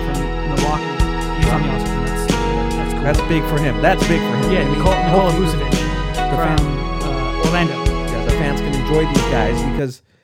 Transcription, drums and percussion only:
0.14 closed hi-hat medium
0.57 snare medium
0.57 closed hi-hat medium
1.00 kick medium
1.00 closed hi-hat medium
1.21 closed hi-hat medium
1.42 kick medium
1.42 closed hi-hat medium
1.86 closed hi-hat medium
2.07 closed hi-hat medium
2.28 snare loud
2.28 closed hi-hat loud
2.71 closed hi-hat medium
3.14 kick loud
3.14 closed hi-hat medium
3.57 closed hi-hat medium
4.00 snare medium
4.00 closed hi-hat medium
4.43 closed hi-hat medium
4.86 kick medium
4.86 closed hi-hat medium
5.29 closed hi-hat medium
5.72 snare loud
5.72 closed hi-hat medium
6.14 closed hi-hat medium
6.58 kick loud
6.58 closed hi-hat medium
7.01 closed hi-hat medium
7.43 snare medium
7.43 closed hi-hat medium
7.86 kick medium
7.86 closed hi-hat medium
8.08 closed hi-hat medium
8.29 kick medium
8.29 closed hi-hat medium
8.73 closed hi-hat medium
8.94 closed hi-hat soft
9.15 snare loud
9.15 closed hi-hat loud
9.58 closed hi-hat medium

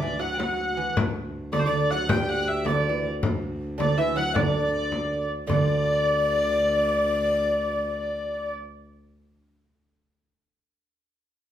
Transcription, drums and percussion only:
0.40 frame drum medium
0.97 frame drum loud
1.16 frame drum soft
1.53 frame drum medium
1.91 frame drum soft
2.09 frame drum loud
2.28 frame drum soft
2.66 frame drum medium
3.04 frame drum soft
3.23 frame drum loud
3.42 frame drum soft
3.80 frame drum medium
4.17 frame drum soft
4.36 frame drum medium
4.73 frame drum soft
4.92 frame drum medium
5.12 frame drum soft
5.50 frame drum medium

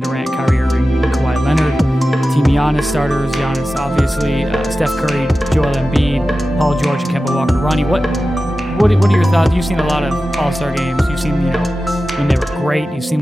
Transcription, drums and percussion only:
0.04 closed hi-hat medium
0.26 closed hi-hat medium
0.48 kick loud
0.48 closed hi-hat medium
0.70 closed hi-hat medium
1.03 cross-stick medium
1.14 closed hi-hat medium
1.58 finger snap loud
1.58 closed hi-hat medium
1.79 kick loud
1.79 closed hi-hat medium
2.02 closed hi-hat medium
2.13 cross-stick loud
2.23 closed hi-hat medium
2.45 kick loud
2.45 closed hi-hat medium
2.79 cross-stick medium
2.89 closed hi-hat medium
3.33 finger snap loud
3.33 closed hi-hat medium
3.55 closed hi-hat medium
3.77 closed hi-hat medium
3.98 kick loud
3.98 closed hi-hat medium
4.20 closed hi-hat medium
4.54 cross-stick loud
4.64 closed hi-hat loud
4.87 open hi-hat medium
5.08 finger snap loud
5.08 closed hi-hat medium
5.30 kick loud
5.30 closed hi-hat medium
5.35 closed hi-hat medium
5.41 cross-stick medium
5.41 closed hi-hat medium
5.46 closed hi-hat medium
5.52 kick medium
5.52 closed hi-hat medium
5.63 cross-stick medium
5.74 closed hi-hat medium
5.96 kick loud
5.96 closed hi-hat medium
6.29 cross-stick medium
6.39 closed hi-hat medium
6.83 finger snap loud
6.83 closed hi-hat medium
7.05 closed hi-hat medium
7.27 closed hi-hat medium
7.49 kick medium
7.49 closed hi-hat medium
7.71 closed hi-hat medium
8.04 cross-stick medium
8.15 closed hi-hat medium
8.58 finger snap loud
8.58 closed hi-hat medium
8.80 kick loud
8.80 closed hi-hat medium
9.02 closed hi-hat medium
9.14 cross-stick medium
9.24 closed hi-hat medium
9.46 kick loud
9.46 closed hi-hat medium
9.79 cross-stick medium
9.90 closed hi-hat loud
10.33 finger snap loud
10.33 closed hi-hat medium
10.55 closed hi-hat medium
10.77 closed hi-hat medium
10.99 kick loud
10.99 closed hi-hat medium
11.21 closed hi-hat medium
11.54 cross-stick medium
11.65 closed hi-hat medium
11.87 open hi-hat medium
12.09 finger snap loud
12.09 closed hi-hat medium
12.30 kick loud
12.30 closed hi-hat medium
12.36 closed hi-hat medium
12.42 cross-stick medium
12.42 closed hi-hat medium
12.47 closed hi-hat medium

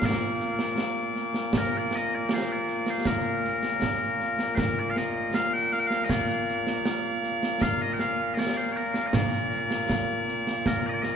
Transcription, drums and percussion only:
0.02 concert bass drum medium
0.02 snare loud
0.21 snare soft
0.40 snare soft
0.59 snare medium
0.78 snare medium
1.16 snare soft
1.34 snare medium
1.53 concert bass drum medium
1.53 snare loud
1.91 snare medium
2.29 snare loud
2.67 snare soft
2.86 snare medium
3.05 concert bass drum medium
3.05 snare loud
3.45 snare soft
3.63 snare medium
3.82 concert bass drum soft
3.82 snare medium
4.20 snare soft
4.39 snare medium
4.58 concert bass drum medium
4.58 snare loud
4.96 snare medium
5.34 snare loud
5.72 snare soft
5.91 snare medium
6.09 concert bass drum medium
6.09 snare loud
6.29 snare soft
6.48 snare soft
6.67 snare medium
6.86 snare medium
7.23 snare soft
7.43 snare medium
7.61 concert bass drum medium
7.61 snare loud
7.99 snare medium
8.37 snare medium
8.75 snare soft
8.94 snare medium
9.13 concert bass drum medium
9.13 snare loud
9.33 snare soft
9.52 snare soft
9.71 snare medium
9.89 concert bass drum medium
9.89 snare medium
10.28 snare soft
10.47 snare medium
10.66 concert bass drum medium
10.66 snare medium
11.03 snare medium

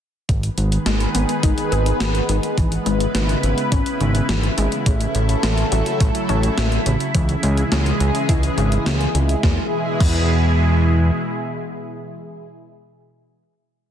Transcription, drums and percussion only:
0.29 kick loud
0.29 closed hi-hat medium
0.43 closed hi-hat soft
0.58 closed hi-hat medium
0.72 closed hi-hat soft
0.86 snare loud
0.86 closed hi-hat medium
1.00 closed hi-hat soft
1.15 closed hi-hat medium
1.29 closed hi-hat soft
1.43 kick loud
1.43 closed hi-hat medium
1.58 closed hi-hat soft
1.72 closed hi-hat soft
1.86 closed hi-hat soft
2.00 snare loud
2.00 closed hi-hat loud
2.15 closed hi-hat soft
2.29 closed hi-hat medium
2.43 closed hi-hat soft
2.58 kick loud
2.58 closed hi-hat medium
2.72 closed hi-hat soft
2.86 closed hi-hat medium
3.00 closed hi-hat soft
3.15 snare loud
3.15 closed hi-hat medium
3.29 closed hi-hat soft
3.43 closed hi-hat medium
3.58 closed hi-hat soft
3.72 kick loud
3.72 closed hi-hat medium
3.86 closed hi-hat soft
4.01 closed hi-hat soft
4.15 closed hi-hat soft
4.29 snare loud
4.29 closed hi-hat loud
4.43 closed hi-hat soft
4.58 closed hi-hat medium
4.72 closed hi-hat soft
4.86 kick loud
4.86 closed hi-hat medium
5.01 closed hi-hat soft
5.15 closed hi-hat medium
5.29 closed hi-hat soft
5.43 snare loud
5.43 closed hi-hat medium
5.58 closed hi-hat soft
5.72 closed hi-hat medium
5.86 closed hi-hat soft
6.00 kick loud
6.00 closed hi-hat medium
6.15 closed hi-hat soft
6.29 closed hi-hat soft
6.43 closed hi-hat soft
6.58 snare loud
6.58 closed hi-hat loud
6.72 closed hi-hat soft
6.86 closed hi-hat medium
7.00 closed hi-hat soft
7.15 kick loud
7.15 closed hi-hat medium
7.29 closed hi-hat soft
7.43 closed hi-hat medium
7.57 closed hi-hat soft
7.72 snare loud
7.72 closed hi-hat medium
7.86 closed hi-hat soft
8.00 closed hi-hat medium
8.15 closed hi-hat soft
8.29 kick loud
8.29 closed hi-hat medium
8.43 closed hi-hat soft
8.58 closed hi-hat soft
8.72 closed hi-hat soft
8.86 snare loud
8.86 closed hi-hat medium
9.01 closed hi-hat soft
9.15 closed hi-hat medium
9.29 closed hi-hat soft
9.43 kick loud
9.43 snare medium
10.00 kick loud
10.00 crash medium

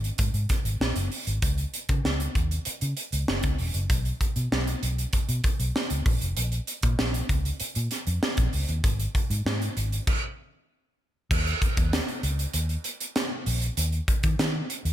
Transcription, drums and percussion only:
0.04 closed hi-hat soft
0.18 kick medium
0.18 closed hi-hat medium
0.34 closed hi-hat medium
0.49 kick medium
0.49 snare soft
0.49 closed hi-hat medium
0.65 closed hi-hat medium
0.81 snare loud
0.96 closed hi-hat medium
1.12 open hi-hat medium
1.27 closed hi-hat medium
1.42 kick loud
1.42 closed hi-hat medium
1.58 closed hi-hat soft
1.74 closed hi-hat medium
1.89 kick loud
1.89 closed hi-hat medium
2.05 snare loud
2.20 closed hi-hat soft
2.35 kick medium
2.35 closed hi-hat medium
2.51 closed hi-hat soft
2.65 closed hi-hat medium
2.81 closed hi-hat medium
2.97 closed hi-hat medium
3.12 closed hi-hat medium
3.28 snare loud
3.43 kick medium
3.43 closed hi-hat medium
3.58 open hi-hat medium
3.74 closed hi-hat medium
3.90 kick loud
3.90 closed hi-hat loud
4.05 closed hi-hat soft
4.21 kick medium
4.21 closed hi-hat medium
4.36 closed hi-hat medium
4.52 snare loud
4.67 closed hi-hat soft
4.83 closed hi-hat medium
4.98 closed hi-hat soft
5.13 kick medium
5.13 closed hi-hat medium
5.29 closed hi-hat medium
5.44 kick medium
5.44 closed hi-hat medium
5.60 closed hi-hat medium
5.76 snare loud
5.90 closed hi-hat medium
6.06 kick loud
6.06 open hi-hat medium
6.21 closed hi-hat medium
6.37 closed hi-hat loud
6.52 closed hi-hat soft
6.67 closed hi-hat medium
6.83 kick loud
6.83 closed hi-hat medium
6.99 snare loud
7.14 closed hi-hat medium
7.29 kick medium
7.29 closed hi-hat medium
7.45 closed hi-hat soft
7.60 closed hi-hat medium
7.75 closed hi-hat medium
7.91 snare soft
7.91 closed hi-hat medium
8.07 closed hi-hat medium
8.23 snare loud
8.37 kick medium
8.37 closed hi-hat medium
8.53 open hi-hat medium
8.69 closed hi-hat medium
8.84 kick loud
8.84 closed hi-hat medium
9.00 closed hi-hat medium
9.15 kick medium
9.15 closed hi-hat medium
9.31 closed hi-hat medium
9.46 snare loud
9.62 closed hi-hat medium
9.77 closed hi-hat medium
9.92 closed hi-hat soft
10.07 kick loud
10.07 crash medium
11.31 kick loud
11.31 crash medium
11.47 closed hi-hat soft
11.62 kick medium
11.62 closed hi-hat medium
11.77 kick loud
11.77 closed hi-hat medium
11.93 snare loud
11.93 closed hi-hat medium
12.08 closed hi-hat soft
12.23 closed hi-hat medium
12.39 closed hi-hat soft
12.54 closed hi-hat medium
12.69 closed hi-hat soft
12.84 closed hi-hat medium
13.00 closed hi-hat medium
13.16 snare loud
13.16 closed hi-hat medium
13.46 open hi-hat medium
13.62 closed hi-hat medium
13.77 closed hi-hat loud
13.92 closed hi-hat soft
14.08 kick medium
14.08 closed hi-hat medium
14.23 kick loud
14.23 closed hi-hat medium
14.39 snare loud
14.39 closed hi-hat medium
14.70 closed hi-hat medium
14.85 closed hi-hat soft

